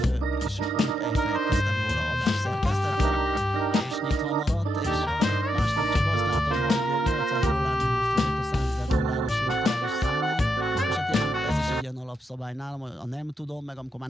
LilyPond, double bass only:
\new Staff \with { instrumentName = "Double bass" } { \clef bass \time 4/4 \key c \dorian \tempo 4 = 81 c,16 c,16 g,8 r4 g,16 r16 ees,16 r16 g,16 r16 g,8 | c,16 c,16 g,8 r4 g,16 r16 ees,16 r16 g,16 r16 a,,8 | g,,16 g,,16 d,8 r4 d,16 r16 bes,,16 r16 d,16 r16 c,8 | d,16 d,16 a,,8 r4 a,,16 r16 fis,16 r16 a,,16 r16 d,8 | }